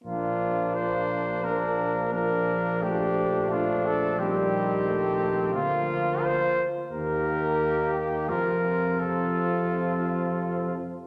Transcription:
<<
  \new Staff \with { instrumentName = "Trumpet" } { \time 4/4 \key bes \major \tempo 4 = 87 f'4 c''4 bes'4 bes'4 | g'4 f'8 a'8 g'2 | f'4 c''8 r8 bes'4. g'8 | bes'4 a'2~ a'8 r8 | }
  \new Staff \with { instrumentName = "Trumpet" } { \time 4/4 \key bes \major d'2 d'4 d'4 | d'4 d'4 c'2 | f'4. r8 g'2 | f'4 f'2~ f'8 r8 | }
  \new Staff \with { instrumentName = "French horn" } { \time 4/4 \key bes \major bes2 bes4 bes4 | a4 a4 g4 a4 | bes4. r8 bes2 | f4 f2~ f8 r8 | }
  \new Staff \with { instrumentName = "Trombone" } { \clef bass \time 4/4 \key bes \major f2 f4 f4 | f4 f4 ees2 | f4. r8 ees2 | c4 c2~ c8 r8 | }
  \new Staff \with { instrumentName = "Tuba" } { \clef bass \time 4/4 \key bes \major bes,,1~ | bes,,1 | d,4. r8 ees,2 | f,2.~ f,8 r8 | }
>>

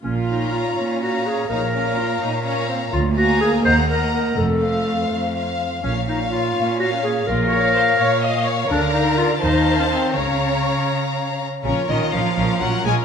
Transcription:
<<
  \new Staff \with { instrumentName = "Violin section" } { \time 6/8 \key bes \minor \tempo 4. = 83 r8 bes''4. bes''4 | bes''8 bes''4. bes''4 | r8 bes''4 bes''8 bes''4 | r8 f''4. f''4 |
f''8 f''4. f''4 | r8 f''4. f''4 | bes''4. a''4. | bes''2~ bes''8 r8 |
des''8 ees''8 f''4 ges''8 aes''8 | }
  \new Staff \with { instrumentName = "Violin section" } { \time 6/8 \key bes \minor r8 <des'' f''>4. <des'' f''>4 | <des'' f''>8 <des'' f''>4. <des'' f''>4 | r8 <f'' aes''>4 <ees'' ges''>8 <ees'' ges''>4 | r8 <c'' f''>4. <c'' f''>4 |
<des'' f''>8 <des'' f''>4. <des'' f''>4 | r8 <des'' f''>4. <des'' f''>4 | <d'' f''>4. <c'' f''>4. | <des'' f''>2~ <des'' f''>8 r8 |
<bes' bes''>8 <bes' bes''>8 <bes' bes''>8 <bes' bes''>8 <bes' bes''>8 <bes' bes''>8 | }
  \new Staff \with { instrumentName = "Clarinet" } { \time 6/8 \key bes \minor des'8 ees'8 f'4 ges'8 aes'8 | bes'2~ bes'8 r8 | f'8 ges'8 aes'8 c''8 bes'8 bes'8 | a'4. r4. |
des'8 ees'8 f'4 ges'8 aes'8 | bes'2~ bes'8 r8 | d'8 ees'8 f'8 ees'8. des'16 c'8 | des'2~ des'8 r8 |
r2. | }
  \new Staff \with { instrumentName = "Viola section" } { \time 6/8 \key bes \minor f'4. des'4. | ees'8 des'8 f'8 ees'8 des'8 c'8 | bes2. | a2~ a16 r8. |
r4. des'4. | f'8 des''8 c''8 des''8 ees''8 des''8 | bes'4. c''4. | des''2~ des''16 r8. |
<des' f'>8 <des' f'>8 <des' f'>8 <des' f'>8 <des' f'>8 <des' f'>8 | }
  \new Staff \with { instrumentName = "Cello section" } { \clef bass \time 6/8 \key bes \minor bes,4. bes,4. | bes,4. bes,4. | d,4. ees,4. | f,4. f,4. |
bes,4. bes,4. | bes,4. bes,4. | d4. ees4. | des2~ des8 r8 |
des8 ees8 f4 ges8 aes8 | }
  \new Staff \with { instrumentName = "Double bass section" } { \clef bass \time 6/8 \key bes \minor bes,,4 r2 | bes,,4 r2 | d,4 r8 ees,4 r8 | f,,4 r2 |
bes,,4 r2 | bes,,4 r2 | d,4 r8 ees,4 r8 | des,4 r2 |
bes,,8 bes,,8 bes,,8 bes,,8 bes,,8 bes,,8 | }
>>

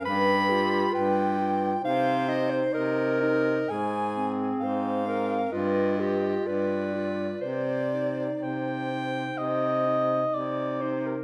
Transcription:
<<
  \new Staff \with { instrumentName = "Soprano saxophone" } { \time 4/4 \key c \minor \tempo 4 = 64 b''4 g''4 f''8 ees''16 c''16 ees''8 ees''8 | aes''8. r16 f''4 ees''4 d''4 | d''4 c''2 r4 | }
  \new Staff \with { instrumentName = "Alto saxophone" } { \time 4/4 \key c \minor b'8 g'8 b'8 r8 c''4 bes'4 | aes'4 c''8 bes'8 b'8 g'8 b'4 | c''4 g''4 ees''4 d''8 c''16 bes'16 | }
  \new Staff \with { instrumentName = "Clarinet" } { \time 4/4 \key c \minor r8 f'4 f'8 ees'8 ees'4 ees'8 | r8 c'4 c'8 f'8 f'4 f'8 | r8 ees'4 ees'4 ees'4 ees'8 | }
  \new Staff \with { instrumentName = "Baritone saxophone" } { \clef bass \time 4/4 \key c \minor g,4 g,4 c4 c4 | aes,4 aes,4 g,4 g,4 | c4 c4 c4 c4 | }
>>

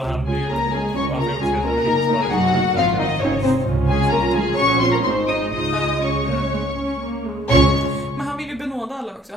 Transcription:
<<
  \new Staff \with { instrumentName = "Violin section" } { \time 4/4 \key des \major \tempo 4 = 128 r8 aes''8 bes''8 aes''8 des'''8 bes''8 aes''8 bes''8~ | bes''8. aes''16 ges''4 f''8 ees''8 des''8 c''8 | r8 aes''8 bes''8 aes''8 des'''8 c'''16 bes''16 c'''8 ees'''8 | ees'''4 des'''2 r4 |
des'''8 r2. r8 | }
  \new Staff \with { instrumentName = "Violin section" } { \time 4/4 \key des \major r8 aes'8 bes'8 aes'8 des''8 bes'8 aes'8 bes'8~ | bes'8. aes'16 ges'4 f'8 ees'8 des'8 c'8 | r8 aes'8 bes'8 aes'8 des''8 c''16 bes'16 c''8 ees''8 | ees''4 des''2 r4 |
des''8 r2. r8 | }
  \new Staff \with { instrumentName = "Viola section" } { \time 4/4 \key des \major << { f'8 f'8 f'8 f'8 f'8 f'8 f'8 f'8 | ees'8 ees'8 ees'8 ees'8 ees'8 ees'8 ees'8 ees'8 | f'2 ges'8 f'8 ees'4 | f'4 aes8 bes8 aes8 des'8 bes8 aes8 |
f'8 r2. r8 | } \\ { des'8 des'8 des'8 des'8 des'8 des'8 des'8 des'8 | bes8 bes8 bes8 bes8 c'8 c'8 c'8 c'8 | des'2 des'4 aes4 | aes4 r2. |
aes8 r2. r8 | } >> }
  \new Staff \with { instrumentName = "Cello section" } { \time 4/4 \key des \major r8 aes8 bes8 aes8 des'8 bes8 aes8 bes8~ | bes8. aes16 ges4 f8 ees8 des8 c8 | r8 aes8 bes8 aes8 des'8 c'16 bes16 c'8 ees'8 | ees'4 des'2 r4 |
des'8 r2. r8 | }
  \new Staff \with { instrumentName = "Double bass section" } { \clef bass \time 4/4 \key des \major des,4 des,4 des,4 des,4 | ges,,4 ges,,4 aes,,4 aes,,4 | des,4 c,4 bes,,4 aes,,4 | des,2.~ des,8 r8 |
des,8 r2. r8 | }
>>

